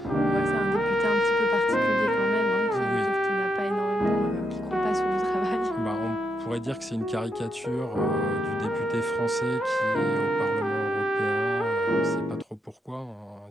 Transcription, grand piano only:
0, 0, Header, 1, 2, 480
1, 0, Start_track
1, 0, Tempo, 983607
1, 38, Time_signature, 4, 2, 24, 8
1, 6062, End_track
2, 0, Start_track
2, 0, Title_t, "Grand piano"
2, 0, Program_c, 0, 0
2, 0, Control_c, 0, 64, 127
2, 0, Note_on_c, 0, 65, 49
2, 23, Note_on_c, 0, 36, 52
2, 33, Note_on_c, 0, 48, 48
2, 43, Control_c, 0, 64, 0
2, 56, Note_on_c, 0, 51, 49
2, 64, Note_on_c, 0, 58, 48
2, 76, Note_on_c, 0, 62, 61
2, 134, Control_c, 0, 64, 127
2, 144, Note_off_c, 0, 65, 0
2, 823, Note_on_c, 0, 46, 44
2, 835, Note_on_c, 0, 60, 39
2, 839, Note_on_c, 0, 63, 45
2, 1945, Note_off_c, 0, 36, 0
2, 1949, Note_off_c, 0, 48, 0
2, 1950, Note_off_c, 0, 46, 0
2, 1952, Note_on_c, 0, 36, 51
2, 1956, Note_off_c, 0, 60, 0
2, 1956, Note_on_c, 0, 48, 43
2, 1958, Note_off_c, 0, 63, 0
2, 1961, Control_c, 0, 64, 0
2, 1962, Note_on_c, 0, 52, 46
2, 1963, Note_off_c, 0, 51, 0
2, 1964, Note_on_c, 0, 56, 47
2, 1968, Note_off_c, 0, 58, 0
2, 1973, Note_off_c, 0, 62, 0
2, 1976, Note_on_c, 0, 58, 46
2, 1977, Note_on_c, 0, 75, 56
2, 2039, Control_c, 0, 64, 127
2, 3251, Note_on_c, 0, 64, 43
2, 3420, Note_on_c, 0, 66, 44
2, 3492, Note_off_c, 0, 64, 0
2, 3571, Note_on_c, 0, 68, 45
2, 3706, Note_off_c, 0, 66, 0
2, 3730, Note_on_c, 0, 70, 49
2, 3812, Note_off_c, 0, 68, 0
2, 3869, Note_off_c, 0, 48, 0
2, 3876, Note_off_c, 0, 56, 0
2, 3876, Note_on_c, 0, 41, 46
2, 3876, Note_on_c, 0, 48, 41
2, 3878, Note_off_c, 0, 36, 0
2, 3880, Note_off_c, 0, 58, 0
2, 3882, Note_on_c, 0, 67, 52
2, 3883, Note_off_c, 0, 52, 0
2, 3883, Note_on_c, 0, 51, 40
2, 3884, Note_on_c, 0, 56, 42
2, 3885, Control_c, 0, 64, 0
2, 3887, Note_on_c, 0, 58, 44
2, 3890, Note_off_c, 0, 75, 0
2, 3967, Control_c, 0, 64, 127
2, 3972, Note_off_c, 0, 70, 0
2, 4844, Note_off_c, 0, 48, 0
2, 4851, Note_on_c, 0, 48, 41
2, 4855, Note_on_c, 0, 50, 37
2, 4859, Note_on_c, 0, 55, 35
2, 4861, Note_on_c, 0, 65, 42
2, 5794, Note_on_c, 0, 46, 46
2, 5798, Note_off_c, 0, 41, 0
2, 5801, Note_off_c, 0, 51, 0
2, 5801, Note_off_c, 0, 67, 0
2, 5802, Note_off_c, 0, 56, 0
2, 5804, Note_off_c, 0, 58, 0
2, 5804, Note_on_c, 0, 52, 43
2, 5805, Note_off_c, 0, 48, 0
2, 5805, Control_c, 0, 64, 0
2, 5807, Note_off_c, 0, 50, 0
2, 5809, Note_off_c, 0, 55, 0
2, 5809, Note_on_c, 0, 56, 47
2, 5810, Note_off_c, 0, 65, 0
2, 5813, Note_on_c, 0, 61, 47
2, 5820, Note_on_c, 0, 70, 56
2, 5884, Control_c, 0, 64, 127
2, 6062, Note_off_c, 0, 46, 0
2, 6062, Note_off_c, 0, 52, 0
2, 6062, Note_off_c, 0, 56, 0
2, 6062, Note_off_c, 0, 61, 0
2, 6062, Note_off_c, 0, 70, 0
2, 6062, End_track
0, 0, End_of_file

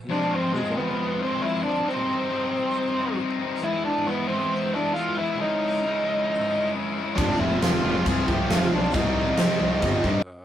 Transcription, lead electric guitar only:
0, 0, Header, 1, 2, 480
1, 0, Start_track
1, 0, Tempo, 441826
1, 103, Time_signature, 4, 2, 24, 8
1, 11108, End_track
2, 0, Start_track
2, 0, Title_t, "Lead electric guitar"
2, 0, Program_c, 0, 29
2, 122, Note_on_c, 0, 62, 98
2, 338, Note_on_c, 0, 60, 79
2, 361, Note_off_c, 0, 62, 0
2, 579, Note_off_c, 0, 60, 0
2, 584, Note_on_c, 0, 56, 80
2, 809, Note_off_c, 0, 56, 0
2, 837, Note_on_c, 0, 59, 97
2, 1324, Note_off_c, 0, 59, 0
2, 1329, Note_on_c, 0, 60, 100
2, 1541, Note_on_c, 0, 64, 100
2, 1566, Note_off_c, 0, 60, 0
2, 1765, Note_off_c, 0, 64, 0
2, 1770, Note_on_c, 0, 62, 94
2, 2028, Note_off_c, 0, 62, 0
2, 2045, Note_on_c, 0, 60, 96
2, 3438, Note_off_c, 0, 60, 0
2, 3955, Note_on_c, 0, 64, 102
2, 4177, Note_off_c, 0, 64, 0
2, 4182, Note_on_c, 0, 62, 85
2, 4414, Note_on_c, 0, 59, 89
2, 4436, Note_off_c, 0, 62, 0
2, 4646, Note_off_c, 0, 59, 0
2, 4650, Note_on_c, 0, 60, 97
2, 5147, Note_on_c, 0, 62, 100
2, 5158, Note_off_c, 0, 60, 0
2, 5364, Note_off_c, 0, 62, 0
2, 5368, Note_on_c, 0, 65, 103
2, 5630, Note_off_c, 0, 65, 0
2, 5634, Note_on_c, 0, 64, 101
2, 5859, Note_off_c, 0, 64, 0
2, 5882, Note_on_c, 0, 63, 88
2, 7275, Note_off_c, 0, 63, 0
2, 7781, Note_on_c, 0, 62, 89
2, 8031, Note_off_c, 0, 62, 0
2, 8035, Note_on_c, 0, 64, 87
2, 8258, Note_off_c, 0, 64, 0
2, 8281, Note_on_c, 0, 65, 94
2, 8519, Note_off_c, 0, 65, 0
2, 8532, Note_on_c, 0, 65, 99
2, 8747, Note_off_c, 0, 65, 0
2, 8780, Note_on_c, 0, 68, 103
2, 8986, Note_off_c, 0, 68, 0
2, 8990, Note_on_c, 0, 67, 96
2, 9238, Note_off_c, 0, 67, 0
2, 9257, Note_on_c, 0, 65, 96
2, 9470, Note_off_c, 0, 65, 0
2, 9474, Note_on_c, 0, 62, 89
2, 9696, Note_off_c, 0, 62, 0
2, 9709, Note_on_c, 0, 63, 89
2, 11108, Note_off_c, 0, 63, 0
2, 11108, End_track
0, 0, End_of_file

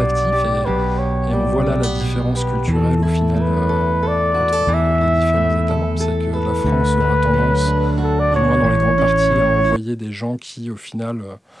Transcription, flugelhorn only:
0, 0, Header, 1, 2, 480
1, 0, Start_track
1, 0, Tempo, 665188
1, 482, Time_signature, 3, 2, 24, 8
1, 7044, End_track
2, 0, Start_track
2, 0, Title_t, "Flugelhorn"
2, 0, Program_c, 0, 56
2, 0, Note_on_c, 0, 74, 91
2, 469, Note_on_c, 0, 71, 74
2, 480, Note_off_c, 0, 74, 0
2, 708, Note_on_c, 0, 73, 68
2, 718, Note_off_c, 0, 71, 0
2, 949, Note_on_c, 0, 74, 66
2, 960, Note_off_c, 0, 73, 0
2, 1443, Note_off_c, 0, 74, 0
2, 1701, Note_on_c, 0, 71, 63
2, 1923, Note_off_c, 0, 71, 0
2, 1963, Note_on_c, 0, 69, 65
2, 2175, Note_off_c, 0, 69, 0
2, 2197, Note_on_c, 0, 69, 61
2, 2456, Note_on_c, 0, 71, 75
2, 2467, Note_off_c, 0, 69, 0
2, 2939, Note_on_c, 0, 74, 88
2, 2950, Note_off_c, 0, 71, 0
2, 3416, Note_on_c, 0, 76, 100
2, 3427, Note_off_c, 0, 74, 0
2, 4353, Note_off_c, 0, 76, 0
2, 4580, Note_on_c, 0, 71, 101
2, 5739, Note_off_c, 0, 71, 0
2, 5796, Note_on_c, 0, 69, 85
2, 5912, Note_on_c, 0, 74, 99
2, 5922, Note_off_c, 0, 69, 0
2, 6016, Note_off_c, 0, 74, 0
2, 6030, Note_on_c, 0, 73, 109
2, 7044, Note_off_c, 0, 73, 0
2, 7044, End_track
0, 0, End_of_file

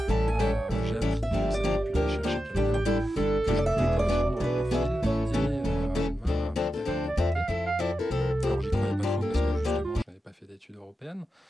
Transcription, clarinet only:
0, 0, Header, 1, 2, 480
1, 0, Start_track
1, 0, Key_signature, -1, "minor"
1, 0, Tempo, 308642
1, 128, Time_signature, 4, 2, 24, 8
1, 15585, End_track
2, 0, Start_track
2, 0, Title_t, "Clarinet"
2, 0, Program_c, 0, 71
2, 123, Note_on_c, 0, 69, 84
2, 615, Note_on_c, 0, 73, 88
2, 638, Note_off_c, 0, 69, 0
2, 1072, Note_on_c, 0, 69, 94
2, 1095, Note_off_c, 0, 73, 0
2, 1847, Note_off_c, 0, 69, 0
2, 2065, Note_on_c, 0, 67, 79
2, 3508, Note_off_c, 0, 67, 0
2, 3945, Note_on_c, 0, 67, 82
2, 4403, Note_off_c, 0, 67, 0
2, 4448, Note_on_c, 0, 64, 82
2, 4895, Note_off_c, 0, 64, 0
2, 4920, Note_on_c, 0, 69, 107
2, 5875, Note_on_c, 0, 68, 89
2, 5899, Note_off_c, 0, 69, 0
2, 6336, Note_on_c, 0, 66, 78
2, 6359, Note_off_c, 0, 68, 0
2, 7818, Note_on_c, 0, 64, 81
2, 7841, Note_off_c, 0, 66, 0
2, 8282, Note_on_c, 0, 62, 69
2, 8306, Note_off_c, 0, 64, 0
2, 8566, Note_on_c, 0, 61, 70
2, 8590, Note_off_c, 0, 62, 0
2, 9529, Note_off_c, 0, 61, 0
2, 10686, Note_on_c, 0, 72, 72
2, 10952, Note_off_c, 0, 72, 0
2, 11011, Note_on_c, 0, 74, 77
2, 11194, Note_on_c, 0, 76, 69
2, 11217, Note_off_c, 0, 74, 0
2, 11423, Note_off_c, 0, 76, 0
2, 11432, Note_on_c, 0, 77, 88
2, 11633, Note_on_c, 0, 76, 73
2, 11656, Note_off_c, 0, 77, 0
2, 11909, Note_off_c, 0, 76, 0
2, 11918, Note_on_c, 0, 77, 95
2, 12144, Note_on_c, 0, 74, 74
2, 12167, Note_off_c, 0, 77, 0
2, 12425, Note_on_c, 0, 70, 73
2, 12449, Note_off_c, 0, 74, 0
2, 12612, Note_on_c, 0, 69, 74
2, 12635, Note_off_c, 0, 70, 0
2, 12764, Note_on_c, 0, 70, 80
2, 12787, Note_off_c, 0, 69, 0
2, 12909, Note_on_c, 0, 69, 74
2, 12933, Note_off_c, 0, 70, 0
2, 13125, Note_on_c, 0, 67, 64
2, 13148, Note_off_c, 0, 69, 0
2, 13392, Note_off_c, 0, 67, 0
2, 13421, Note_on_c, 0, 69, 71
2, 13601, Note_on_c, 0, 70, 75
2, 13624, Note_off_c, 0, 69, 0
2, 13871, Note_on_c, 0, 62, 61
2, 13894, Note_off_c, 0, 70, 0
2, 14068, Note_on_c, 0, 65, 58
2, 14092, Note_off_c, 0, 62, 0
2, 14335, Note_off_c, 0, 65, 0
2, 14344, Note_on_c, 0, 69, 76
2, 14545, Note_on_c, 0, 70, 93
2, 14568, Note_off_c, 0, 69, 0
2, 14822, Note_off_c, 0, 70, 0
2, 14830, Note_on_c, 0, 69, 67
2, 15021, Note_on_c, 0, 67, 67
2, 15045, Note_off_c, 0, 69, 0
2, 15300, Note_off_c, 0, 67, 0
2, 15308, Note_on_c, 0, 65, 71
2, 15528, Note_on_c, 0, 64, 65
2, 15552, Note_off_c, 0, 65, 0
2, 15585, Note_off_c, 0, 64, 0
2, 15585, End_track
0, 0, End_of_file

